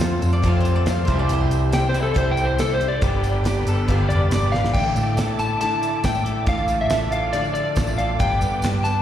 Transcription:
Already playing: F2 C3 F3 A3 C4 F4 A4 C5 A5
0.00 F3 C4 F4 A4, snare, closed hi-hat, tambourine
0.21 F2 C4 F4 A4, closed hi-hat, tambourine
0.33 D5
0.42 F2 C3 F3 A3 C4 F4 A4, kick, closed hi-hat
0.47 F5
0.61 C5
0.65 closed hi-hat, tambourine
0.76 D5
0.86 F3 C4 F4 A4 F5, snare, closed hi-hat, tambourine
1.05 C2 E3 C4 E4 G4 C5 E5 C6, kick, closed hi-hat
1.09 C3 G3, tambourine
1.19 D5
1.29 C2 C5, closed hi-hat, tambourine
1.51 closed hi-hat, tambourine
1.72 G3 C4 E4 G4 G5, snare, closed hi-hat, tambourine
1.89 G4 C5
1.94 C3 E3 G3 C4 E4, closed hi-hat, tambourine
2.03 A4
2.14 C2 C3 G3 C4 E4 G4 C5, kick, closed hi-hat
2.31 G5
2.37 closed hi-hat, tambourine
2.45 C5
2.58 G3 C4 E4 G4 A4, snare, closed hi-hat, tambourine
2.74 C5
2.80 C4 E4 G4, closed hi-hat, tambourine
2.88 D5
3.00 G1 G2 D3 G3 B3 D4 G4 B4 D5 B5, kick, closed hi-hat, tambourine
3.23 closed hi-hat, tambourine
3.44 G3 B3 D4 G4, snare, closed hi-hat, tambourine
3.66 G1 G3 B3 D4 G4 A4, closed hi-hat, tambourine
3.88 G1 G2 D3 G3 B3 D4 G4 F5, kick, closed hi-hat, tambourine
4.09 F1 D5, closed hi-hat
4.31 G1 G3 B3 D4 G4 D5, snare, closed hi-hat, tambourine
4.52 A1 G3 B3 D4 G4 F5, snare, tambourine
4.64 snare
4.74 A1 A2 D3 A3 D4 E4 A4 D5 E5 G5 D6, kick, crash
4.96 A2 A3, closed hi-hat, tambourine
5.17 A3 D4 E4 A4, snare, closed hi-hat, tambourine
5.39 E4 A5, closed hi-hat, tambourine
5.61 A2 D3 A3 D4 E4 A4 A5, closed hi-hat, tambourine
5.72 tambourine
5.82 E4, closed hi-hat, tambourine
6.04 A2 A3 D4 E4 A4 G5, kick, snare, closed hi-hat, tambourine
6.15 tambourine
6.25 A4, closed hi-hat
6.46 A1 A2 D3 A3 D4 F4 A4 F5 D6, kick, closed hi-hat
6.58 tambourine
6.68 A3, closed hi-hat, tambourine
6.81 E5
6.90 A3 D4 F4, snare, closed hi-hat, tambourine
6.94 A4
7.12 D4 F5, closed hi-hat
7.33 A2 D3 F3 A3 D4 F4 A4 D5, closed hi-hat, tambourine
7.44 tambourine
7.54 D4 D5, closed hi-hat
7.75 A1 A3 D4 F4 A4, kick, snare, closed hi-hat, tambourine
7.87 tambourine
7.98 A4 F5, closed hi-hat
8.19 G1 G2 D3 G3 B3 D4 B4 G5, kick, closed hi-hat
8.31 tambourine
8.41 G2 B3, closed hi-hat, tambourine
8.62 G3 B3 D4 G4 B4, snare, closed hi-hat, tambourine
8.83 G3 B3 D4 B4 A5, closed hi-hat, tambourine

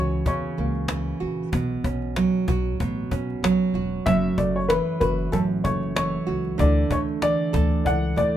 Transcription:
Already playing: C#2 C#3 E3 A#3 F#4 C#5
0.11 cajon slap
0.26 E2 C#3 C#5, cajon bass
0.58 C#2 A#3, cajon slap
0.75 cajon slap
0.88 E3, cajon slap
1.20 A#1 F#4, cajon slap
1.52 B1 B2, cajon bass
1.84 B1 C#4, cajon bass
2.02 cajon slap
2.16 F#3, cajon slap
2.48 B1 F#4, cajon bass
2.66 cajon slap
2.80 A1 B2, cajon bass
3.11 B1 C#4, cajon bass
3.30 cajon slap
3.43 B1 F#3, cajon slap
3.74 E1 F#4, cajon slap
4.06 F#1 F#2 E5, cajon bass
4.38 F#1 A3 D5, cajon bass
4.56 C#5, cajon slap
4.69 E3 B4, cajon slap
5.00 F#1 F#4 B4, cajon bass
5.19 cajon slap
5.32 A1 F#2 A4, cajon bass
5.64 F#1 A3 C#5, cajon bass
5.83 cajon slap
5.96 E3 C#5, cajon slap
6.27 C#2 F#4, cajon slap
6.45 cajon slap
6.58 D2 D3 A3 D4 E4 D5, cajon bass
6.90 D2 A3 C#5, cajon bass
7.09 cajon slap
7.22 E3 D5, cajon slap
7.53 D2 A4, cajon bass
7.71 cajon slap
7.83 C#2 A3 E4 D5 F#5, cajon bass
8.16 D2 A3 E4 D5, cajon bass

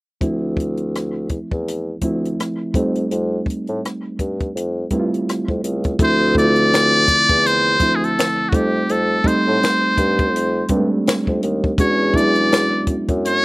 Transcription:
0.21 D2 F3 A3 C4 E4, kick, closed hi-hat
0.57 kick, closed hi-hat
0.77 closed hi-hat
0.95 cross-stick, closed hi-hat
1.29 E2, kick, closed hi-hat
1.51 E2, kick
1.68 closed hi-hat
2.01 D2 F3 A3 C4 E4, kick, closed hi-hat
2.25 closed hi-hat
2.40 cross-stick, closed hi-hat
2.74 F2 G3 A3 C4 D#4, kick, closed hi-hat
2.95 closed hi-hat
3.11 F2, closed hi-hat
3.46 kick, closed hi-hat
3.67 A2, closed hi-hat
3.85 cross-stick, closed hi-hat
4.19 G2, kick, closed hi-hat
4.40 kick, closed hi-hat
4.55 F2, closed hi-hat
4.90 G2 G3 A3 C4 E4, kick, closed hi-hat
5.00 F4
5.14 closed hi-hat
5.29 cross-stick, closed hi-hat
5.48 F2, kick
5.64 C#2, closed hi-hat
5.84 kick, closed hi-hat
5.99 D2 F3 A3 C4 E4, kick, closed hi-hat
6.03 C5
6.35 D3 A3 C4 E4 D5, kick, closed hi-hat
6.44 F4
6.56 closed hi-hat
6.74 finger snap, snare, closed hi-hat
7.08 E2, kick, closed hi-hat
7.29 E2, kick, closed hi-hat
7.46 C5, closed hi-hat
7.80 D2 F3 A3 C4 E4, kick, closed hi-hat
7.96 G#4
8.04 A4, closed hi-hat
8.19 finger snap, snare, closed hi-hat
8.49 G3 A3 F#4, kick
8.53 F2 C4 D#4 G4, closed hi-hat
8.89 F2 A4, closed hi-hat
9.24 G3 A3 C4 D#4 C5, kick, closed hi-hat
9.47 A2
9.63 finger snap, snare, closed hi-hat
9.97 G2, kick, closed hi-hat
10.19 kick, closed hi-hat
10.34 F2, closed hi-hat
10.68 G2 G3 G#3 C4 D4, kick, closed hi-hat
10.76 A3
11.07 finger snap, snare, closed hi-hat
11.27 F2, kick
11.43 D#2, closed hi-hat
11.64 kick
11.78 E2 G#3 C#4 D4 F#4 C#5, kick, closed hi-hat
12.14 F#3 B3 D4 E4 D5, kick, closed hi-hat
12.20 G#3
12.35 closed hi-hat
12.52 finger snap, snare, closed hi-hat
12.87 F#2, kick, closed hi-hat
13.08 F#2, kick, closed hi-hat
13.25 C#5, closed hi-hat

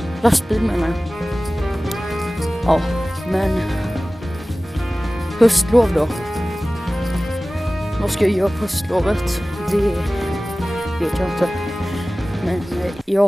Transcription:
Already playing: F3 D#4
0.00 D#2 F3 A#3 C4, high conga
0.15 snare, closed hi-hat
0.24 F2 D#3, closed hi-hat, low conga
0.40 F3 A#3 D#4, closed hi-hat
0.52 F2 D#3 F3 F4, kick, snare, closed hi-hat
0.67 kick
0.79 F3, kick, snare, closed hi-hat, high conga
0.94 D#2, snare
1.05 D#3, closed hi-hat, high conga
1.10 G#3 G#4
1.20 F3, snare, closed hi-hat, high conga
1.32 F3, kick, snare, open hi-hat, low conga
1.47 D#2
1.58 D#3 F3 G3 A#3 D#4 G4, kick, closed hi-hat, high conga
1.62 G3
1.74 closed hi-hat, high conga, low conga
1.85 A#2 F3 G#3 G#4, snare, closed hi-hat
1.99 snare, closed hi-hat
2.08 D#2 F3 A#3 D#4, closed hi-hat, high conga
2.25 snare, closed hi-hat, high conga
2.37 D#2 D#3 A#3 A#4, closed hi-hat, high conga, low conga
2.52 F3 A#3 D#4
2.63 D#3 F3 C4 C5, kick, closed hi-hat, high conga
2.77 kick, snare, closed hi-hat
2.89 F3, kick, closed hi-hat, high conga
3.03 F2, snare, closed hi-hat
3.15 D#3 D#4, closed hi-hat, high conga
3.19 D#4 D#5
3.31 F2, snare, high conga
3.43 F3, kick, open hi-hat, low conga
3.59 G#2, snare, closed hi-hat
3.69 D#3 F3 A#3 C4 D#4, kick, closed hi-hat, high conga
3.84 closed hi-hat, high conga, low conga
3.96 F2 F3 A#3, snare, closed hi-hat
4.11 snare
4.21 D#2 F3 G#3 A#3 D#4, closed hi-hat, high conga
4.38 snare, closed hi-hat
4.49 F2 D#3, closed hi-hat, low conga
4.63 F3 A#3 D#4, closed hi-hat
4.75 F2 D#3 F3 F4, kick, snare, closed hi-hat
4.79 F3
4.91 kick, snare
5.01 F3, muted fingered electric bass stroke, kick, snare, closed hi-hat, high conga
5.16 D#2, snare
5.29 D#3 G#3 G#4, closed hi-hat, high conga
5.43 F3, snare, closed hi-hat, high conga
5.55 F3, kick, snare, open hi-hat, low conga
5.70 D#2
5.80 D#3 F3 G3 A#3 D#4 G4, kick, closed hi-hat, high conga
5.98 closed hi-hat, high conga, low conga
6.08 A#2 F3 G#3 G#4, snare, closed hi-hat
6.24 closed hi-hat
6.35 D#2 F3 A#3 D#4, closed hi-hat, high conga
6.50 closed hi-hat, high conga
6.61 D#2 D#3 A#3 A#4, closed hi-hat, high conga, low conga
6.77 F3 A#3 D#4
6.87 F3 C4, muted clean electric guitar stroke, kick, snare, closed hi-hat, high conga
6.91 C4 C5
7.02 kick, snare, closed hi-hat
7.14 F3, kick, snare, closed hi-hat, high conga
7.28 F2, snare, closed hi-hat
7.41 D#3 D#4 D#5, snare, closed hi-hat, high conga
7.54 F2, snare, high conga
7.67 F3, kick, open hi-hat, low conga
7.80 G#2, closed hi-hat
7.93 D#3 F3 A#3 D#4, kick, closed hi-hat
8.08 snare, closed hi-hat, high conga, low conga
8.19 F2 F3, snare, closed hi-hat
8.35 snare
8.45 D#2 F3 A#3 D#4 D#5, closed hi-hat, high conga
8.61 snare, closed hi-hat, high conga
8.73 F2 D#3 G#5, closed hi-hat, low conga
8.88 F3 A#3 D#4, closed hi-hat
8.99 F2 D#3 F3 F4, kick, closed hi-hat, high conga
9.14 kick, snare
9.25 F3, kick, closed hi-hat, high conga
9.41 D#2, snare
9.52 D#3 G#3 G#4, closed hi-hat, high conga
9.68 F3, snare, closed hi-hat, high conga
9.79 F3, kick, snare, open hi-hat, low conga
9.93 D#2, snare
10.04 D#3 F3 G3 A#3 D#4 G4, kick, closed hi-hat
10.21 snare, closed hi-hat, high conga, low conga
10.31 A#2 F3, snare, closed hi-hat
10.48 snare, closed hi-hat
10.58 D#2 F3 A#3 D#4 A#4, closed hi-hat, high conga
10.74 closed hi-hat, high conga
10.85 D#2 D#3, closed hi-hat, low conga
10.99 F3 G#3 A#3 D#4 G#4, snare
11.11 D#3 F3, kick, snare, high conga
11.28 snare
11.38 D#3, snare, high conga
11.54 F2, snare
11.66 D#3, snare, high conga
11.80 F2, snare, high conga
11.92 F3, snare, low conga
12.07 G#2, snare
12.17 D#3 F3 A#3 D#4, kick, snare
12.33 snare, high conga, low conga
12.45 F2 F3, snare
12.60 snare
12.71 D#2 F3 A#3 D#4, snare, high conga
12.85 snare, high conga

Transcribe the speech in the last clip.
Lastbil menar jag. Ja, men höstlov då. Vad ska jag göra på höstlovet? Det vet jag inte. Men eh, jag